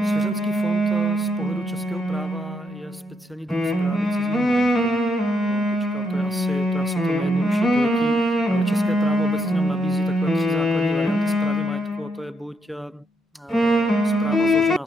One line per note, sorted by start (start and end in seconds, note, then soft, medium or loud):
0.00 0.36 G#3 medium
0.37 1.36 G#3 medium
1.39 2.96 F#3 soft
3.49 3.70 E3 medium
3.73 3.94 F#3 medium
3.93 4.35 G#3 medium
4.35 4.78 B3 medium
4.75 5.20 A#3 medium
5.20 6.10 G#3 medium
6.09 6.95 F#3 medium
6.98 7.19 E3 medium
7.20 7.41 F#3 medium
7.42 7.63 G#3 medium
7.64 7.84 B3 medium
7.84 8.45 A#3 medium
8.48 8.66 F#3 medium
8.67 9.44 G#3 medium
9.47 10.28 F#3 medium
10.27 11.07 E3 medium
11.07 11.89 G#3 medium
13.51 13.87 A#3 medium
13.89 14.28 G#3 medium
14.31 14.70 E4 medium
14.70 14.76 F#4 medium